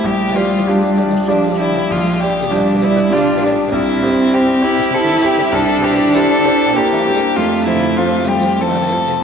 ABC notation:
X:1
M:3/4
L:1/8
Q:1/4=99
K:Gdor
V:1 name="Upright piano"
B,,, [Gd] [FGd] [Gd] [FGd] [Gd] | B,,, [Gd] [FGd] [Gd] [FGd] [Gd] | C,, [Gc] [EGc] [Gc] [EGc] [Gc] | C,, [Gc] [EGc] [Gc] [EGc] [Gc] |
F,, [F,c] [CFc] [Fc] [CFc] [Fc] |]
V:2 name="Violin"
G F D2 D E | F G D E F D | E2 G2 A G | A G A2 G2 |
F E F G A2 |]
V:3 name="Cello" clef=bass
G,4 F,2 | F,2 G,2 D z | C3 E3 | D4 B,2 |
A,3 G, F,2 |]